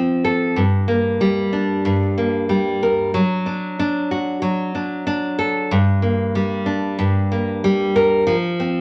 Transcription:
0, 0, Header, 1, 2, 480
1, 0, Start_track
1, 0, Key_signature, -2, "minor"
1, 0, Tempo, 643777
1, 418, Time_signature, 4, 2, 24, 8
1, 6563, End_track
2, 0, Start_track
2, 0, Title_t, "Nylon-string guitar"
2, 0, Program_c, 0, 24
2, 0, Note_on_c, 0, 53, 74
2, 0, Note_on_c, 0, 60, 58
2, 0, Note_on_c, 0, 65, 53
2, 182, Note_on_c, 0, 69, 62
2, 420, Note_on_c, 0, 43, 72
2, 462, Note_off_c, 0, 65, 0
2, 465, Note_off_c, 0, 53, 0
2, 467, Note_off_c, 0, 60, 0
2, 468, Note_off_c, 0, 69, 0
2, 655, Note_on_c, 0, 58, 57
2, 901, Note_on_c, 0, 55, 62
2, 1139, Note_on_c, 0, 62, 52
2, 1371, Note_off_c, 0, 43, 0
2, 1380, Note_on_c, 0, 43, 78
2, 1613, Note_off_c, 0, 58, 0
2, 1622, Note_on_c, 0, 58, 57
2, 1849, Note_off_c, 0, 55, 0
2, 1858, Note_on_c, 0, 55, 62
2, 2108, Note_on_c, 0, 70, 61
2, 2338, Note_off_c, 0, 55, 0
2, 2341, Note_on_c, 0, 54, 71
2, 2390, Note_off_c, 0, 43, 0
2, 2391, Note_off_c, 0, 58, 0
2, 2393, Note_off_c, 0, 70, 0
2, 2580, Note_off_c, 0, 62, 0
2, 2580, Note_on_c, 0, 62, 52
2, 2826, Note_off_c, 0, 62, 0
2, 2829, Note_on_c, 0, 62, 66
2, 3066, Note_on_c, 0, 66, 58
2, 3285, Note_off_c, 0, 54, 0
2, 3294, Note_on_c, 0, 54, 80
2, 3537, Note_off_c, 0, 62, 0
2, 3540, Note_on_c, 0, 62, 56
2, 3775, Note_off_c, 0, 62, 0
2, 3778, Note_on_c, 0, 62, 66
2, 4015, Note_on_c, 0, 69, 63
2, 4260, Note_on_c, 0, 43, 79
2, 4305, Note_off_c, 0, 54, 0
2, 4306, Note_off_c, 0, 69, 0
2, 4311, Note_off_c, 0, 66, 0
2, 4488, Note_off_c, 0, 62, 0
2, 4491, Note_on_c, 0, 58, 53
2, 4736, Note_on_c, 0, 55, 66
2, 4965, Note_on_c, 0, 62, 59
2, 5200, Note_off_c, 0, 43, 0
2, 5209, Note_on_c, 0, 43, 78
2, 5446, Note_off_c, 0, 58, 0
2, 5455, Note_on_c, 0, 58, 54
2, 5688, Note_off_c, 0, 55, 0
2, 5697, Note_on_c, 0, 55, 66
2, 5933, Note_on_c, 0, 70, 66
2, 6161, Note_off_c, 0, 55, 0
2, 6164, Note_on_c, 0, 53, 80
2, 6216, Note_off_c, 0, 62, 0
2, 6218, Note_off_c, 0, 43, 0
2, 6222, Note_off_c, 0, 58, 0
2, 6222, Note_off_c, 0, 70, 0
2, 6410, Note_on_c, 0, 60, 61
2, 6563, Note_off_c, 0, 53, 0
2, 6563, Note_off_c, 0, 60, 0
2, 6563, End_track
0, 0, End_of_file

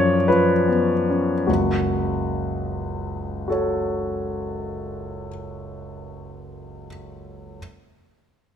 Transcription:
0, 0, Header, 1, 2, 480
1, 0, Start_track
1, 0, Key_signature, 3, "minor"
1, 0, Tempo, 779221
1, 909, Time_signature, 6, 3, 24, 8
1, 910, Tempo, 664452
1, 2350, Tempo, 647948
1, 6114, End_track
2, 0, Start_track
2, 0, Title_t, "Grand piano"
2, 0, Program_c, 0, 0
2, 0, Control_c, 0, 64, 127
2, 0, Note_on_c, 0, 42, 42
2, 0, Note_on_c, 0, 53, 30
2, 0, Note_on_c, 0, 61, 33
2, 0, Note_on_c, 0, 73, 55
2, 0, Note_on_c, 0, 74, 56
2, 91, Note_off_c, 0, 53, 0
2, 173, Note_on_c, 0, 71, 48
2, 176, Note_off_c, 0, 73, 0
2, 179, Note_on_c, 0, 53, 27
2, 321, Note_off_c, 0, 61, 0
2, 416, Note_off_c, 0, 71, 0
2, 419, Note_on_c, 0, 59, 27
2, 571, Note_off_c, 0, 53, 0
2, 678, Note_on_c, 0, 61, 27
2, 824, Note_off_c, 0, 59, 0
2, 886, Note_off_c, 0, 42, 0
2, 905, Note_on_c, 0, 66, 37
2, 910, Note_off_c, 0, 61, 0
2, 910, Note_on_c, 0, 37, 27
2, 911, Note_on_c, 0, 30, 30
2, 925, Control_c, 0, 64, 0
2, 927, Note_off_c, 0, 74, 0
2, 1063, Control_c, 0, 64, 127
2, 2344, Note_off_c, 0, 66, 0
2, 2355, Note_on_c, 0, 66, 26
2, 2369, Note_on_c, 0, 69, 24
2, 2383, Note_on_c, 0, 73, 24
2, 3690, Note_off_c, 0, 37, 0
2, 3691, Note_off_c, 0, 30, 0
2, 4859, Note_off_c, 0, 66, 0
2, 4866, Note_off_c, 0, 69, 0
2, 4873, Note_off_c, 0, 73, 0
2, 5400, Control_c, 0, 64, 0
2, 6114, End_track
0, 0, End_of_file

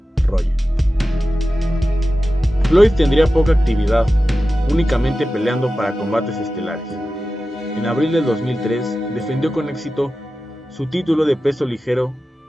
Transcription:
0, 0, Header, 1, 4, 480
1, 0, Start_track
1, 0, Key_signature, 5, "minor"
1, 0, Tempo, 410959
1, 206, Time_signature, 4, 2, 24, 8
1, 14027, End_track
2, 0, Start_track
2, 0, Title_t, "Ambient pad"
2, 0, Program_c, 0, 92
2, 205, Note_on_c, 0, 52, 85
2, 205, Note_on_c, 0, 64, 77
2, 205, Note_on_c, 0, 68, 79
2, 205, Note_on_c, 0, 75, 94
2, 2106, Note_off_c, 0, 52, 0
2, 2106, Note_off_c, 0, 64, 0
2, 2106, Note_off_c, 0, 68, 0
2, 2106, Note_off_c, 0, 75, 0
2, 2126, Note_on_c, 0, 54, 89
2, 2126, Note_on_c, 0, 64, 76
2, 2126, Note_on_c, 0, 70, 77
2, 2126, Note_on_c, 0, 78, 96
2, 4026, Note_off_c, 0, 54, 0
2, 4026, Note_off_c, 0, 64, 0
2, 4026, Note_off_c, 0, 70, 0
2, 4044, Note_on_c, 0, 63, 78
2, 4045, Note_on_c, 0, 56, 85
2, 4045, Note_on_c, 0, 71, 80
2, 7839, Note_off_c, 0, 78, 0
2, 7846, Note_off_c, 0, 63, 0
2, 7847, Note_off_c, 0, 56, 0
2, 7847, Note_off_c, 0, 71, 0
2, 7886, Note_on_c, 0, 56, 82
2, 7886, Note_on_c, 0, 71, 75
2, 7886, Note_on_c, 0, 78, 96
2, 7887, Note_on_c, 0, 63, 79
2, 12613, Note_off_c, 0, 56, 0
2, 12613, Note_off_c, 0, 71, 0
2, 12613, Note_off_c, 0, 78, 0
2, 12614, Note_off_c, 0, 63, 0
2, 14027, End_track
3, 0, Start_track
3, 0, Title_t, "808-style bass"
3, 0, Program_c, 1, 38
3, 205, Note_on_c, 1, 28, 113
3, 896, Note_off_c, 1, 28, 0
3, 924, Note_on_c, 1, 28, 101
3, 2078, Note_off_c, 1, 28, 0
3, 2125, Note_on_c, 1, 30, 109
3, 2816, Note_off_c, 1, 30, 0
3, 2844, Note_on_c, 1, 30, 103
3, 3305, Note_off_c, 1, 30, 0
3, 3324, Note_on_c, 1, 30, 102
3, 3786, Note_off_c, 1, 30, 0
3, 3804, Note_on_c, 1, 30, 102
3, 4035, Note_off_c, 1, 30, 0
3, 4045, Note_on_c, 1, 32, 113
3, 4736, Note_off_c, 1, 32, 0
3, 4764, Note_on_c, 1, 32, 101
3, 5918, Note_off_c, 1, 32, 0
3, 14027, End_track
4, 0, Start_track
4, 0, Title_t, "Drums"
4, 204, Note_on_c, 9, 42, 76
4, 205, Note_on_c, 9, 36, 117
4, 321, Note_off_c, 9, 36, 0
4, 321, Note_off_c, 9, 42, 0
4, 443, Note_on_c, 9, 42, 76
4, 560, Note_off_c, 9, 42, 0
4, 686, Note_on_c, 9, 42, 85
4, 803, Note_off_c, 9, 42, 0
4, 924, Note_on_c, 9, 36, 97
4, 924, Note_on_c, 9, 42, 83
4, 1041, Note_off_c, 9, 36, 0
4, 1041, Note_off_c, 9, 42, 0
4, 1169, Note_on_c, 9, 42, 86
4, 1172, Note_on_c, 9, 38, 112
4, 1285, Note_off_c, 9, 42, 0
4, 1289, Note_off_c, 9, 38, 0
4, 1408, Note_on_c, 9, 42, 64
4, 1525, Note_off_c, 9, 42, 0
4, 1645, Note_on_c, 9, 42, 82
4, 1762, Note_off_c, 9, 42, 0
4, 1886, Note_on_c, 9, 42, 68
4, 2003, Note_off_c, 9, 42, 0
4, 2125, Note_on_c, 9, 42, 73
4, 2242, Note_off_c, 9, 42, 0
4, 2363, Note_on_c, 9, 42, 73
4, 2480, Note_off_c, 9, 42, 0
4, 2605, Note_on_c, 9, 42, 87
4, 2722, Note_off_c, 9, 42, 0
4, 2844, Note_on_c, 9, 36, 101
4, 2844, Note_on_c, 9, 42, 81
4, 2961, Note_off_c, 9, 36, 0
4, 2961, Note_off_c, 9, 42, 0
4, 3088, Note_on_c, 9, 42, 86
4, 3092, Note_on_c, 9, 38, 114
4, 3205, Note_off_c, 9, 42, 0
4, 3208, Note_off_c, 9, 38, 0
4, 3324, Note_on_c, 9, 36, 94
4, 3328, Note_on_c, 9, 42, 64
4, 3441, Note_off_c, 9, 36, 0
4, 3445, Note_off_c, 9, 42, 0
4, 3564, Note_on_c, 9, 42, 84
4, 3681, Note_off_c, 9, 42, 0
4, 3804, Note_on_c, 9, 36, 93
4, 3805, Note_on_c, 9, 42, 67
4, 3921, Note_off_c, 9, 36, 0
4, 3922, Note_off_c, 9, 42, 0
4, 4044, Note_on_c, 9, 42, 78
4, 4045, Note_on_c, 9, 36, 118
4, 4161, Note_off_c, 9, 36, 0
4, 4161, Note_off_c, 9, 42, 0
4, 4283, Note_on_c, 9, 42, 74
4, 4400, Note_off_c, 9, 42, 0
4, 4526, Note_on_c, 9, 42, 89
4, 4643, Note_off_c, 9, 42, 0
4, 4764, Note_on_c, 9, 36, 96
4, 4764, Note_on_c, 9, 42, 83
4, 4881, Note_off_c, 9, 36, 0
4, 4881, Note_off_c, 9, 42, 0
4, 5008, Note_on_c, 9, 42, 86
4, 5011, Note_on_c, 9, 38, 109
4, 5125, Note_off_c, 9, 42, 0
4, 5128, Note_off_c, 9, 38, 0
4, 5248, Note_on_c, 9, 42, 65
4, 5365, Note_off_c, 9, 42, 0
4, 5484, Note_on_c, 9, 42, 84
4, 5601, Note_off_c, 9, 42, 0
4, 5725, Note_on_c, 9, 42, 67
4, 5842, Note_off_c, 9, 42, 0
4, 14027, End_track
0, 0, End_of_file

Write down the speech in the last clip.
Roger. Floyd tendría poca actividad, únicamente peleando para combates estelares. En abril del 2003 defendió con éxito su título de peso ligero